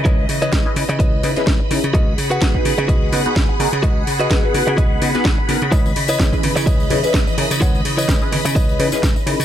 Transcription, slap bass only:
X:1
M:4/4
L:1/16
Q:"Swing 16ths" 1/4=127
K:C#m
V:1 name="Slap bass" clef=bass
C,,2 C,2 C,, z C, C, C,,2 C, z C,, z C, C, | C,,2 C,2 C,, z C, C, C,,2 C, z C,, z C, C, | C,,2 C,2 C,, z C, C, C,,2 C, z C,, z C, C, | C,,2 C,2 C,, z C, C, C,,2 C, z C,, z C, C, |
C,,2 C,2 C,, z C, C, C,,2 C, z C,, z C, C, |]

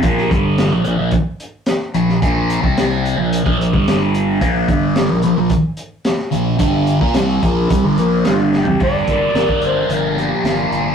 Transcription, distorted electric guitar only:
X:1
M:4/4
L:1/16
Q:1/4=109
K:Bb
V:1 name="Distorted electric guitar" clef=bass
[B,,F,B,]2 [G,,D,G,]3 [B,,F,] [B,,F,] [B,,F,] z6 [B,,F,]2 | [B,,F,B,]3 [C,G,C]4 [B,,F,]2 [B,,F,] [B,,F,] [G,,D,G,]4- [G,,D,G,] | [B,,F,B,]2 [G,,D,G,]3 [B,,F,] [B,,F,] [B,,F,] z6 [B,,F,]2 | [G,,D,G,]3 [B,F] [C,G,C]2 [B,,F,B,]2 [C,G,] [G,,D,] [B,,F,B,]2 [G,,D,G,]3 [C,G,] |
G,,2 B,2 B2 D2 F,2 B,2 D2 F,2 |]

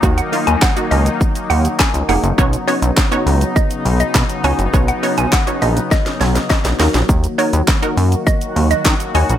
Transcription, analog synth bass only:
X:1
M:4/4
L:1/16
Q:1/4=102
K:Ebm
V:1 name="Analog synth bass" clef=bass
E,,2 z E,, z2 D,,2 z2 E,,2 z D,, F,,, G,,, | =B,,,2 z B,,, z2 ^C,,2 z2 B,,,2 =B,, z C,, ^F,,, | =B,,,2 z B,,, z2 _B,,,2 z2 =B,,,2 z _B,,, E,, B,,, | E,,2 z E,, z2 G,,2 z2 E,,2 E, z E,, B,,, |]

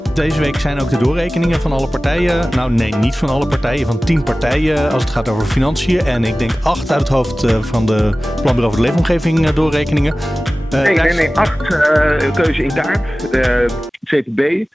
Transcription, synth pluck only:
X:1
M:4/4
L:1/16
Q:"Swing 16ths" 1/4=121
K:G
V:1 name="Synth pluck"
z3 d d z6 B A A z2 | z8 =f z d d z d z2 | z2 =f z3 g6 z4 | z8 d z B B z4 |
z3 d d z6 B A A z2 | z8 =f z d d z d z2 | z2 =f z3 g6 z4 |]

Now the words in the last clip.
Deze week zijn ook de doorrekeningen van alle partijen. Nou, nee, niet van alle partijen. Van tien partijen als het gaat over financiën. En ik denk acht uit het hoofd van de Planbureau voor de Leefomgeving doorrekeningen. nee, nee, nee. Acht keuze in kaart. CTB.